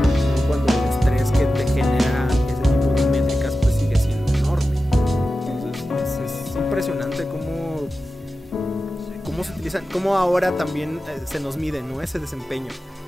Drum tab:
CC |x---------------|----------------|----------------|----------------|
HH |--xxxxxxx-xxx-xx|xxxxx-xxxxxxxxxx|----------------|----------------|
CP |----x-------x---|----------------|----------------|----------------|
SD |----o-------o-o-|----------------|----------------|----------------|
BD |o-----o-o-----o-|o-----o-o-----o-|----------------|----------------|

CC |----------------|
HH |----------------|
CP |----------------|
SD |----------------|
BD |----------------|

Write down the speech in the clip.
¿no? Cuando el estrés que te generan ese tipo de métricas, pues sigue siendo enorme. Entonces, es, es impresionante cómo, cómo se utilizan, cómo ahora también eh, se nos mide, ¿no? Ese desempeño.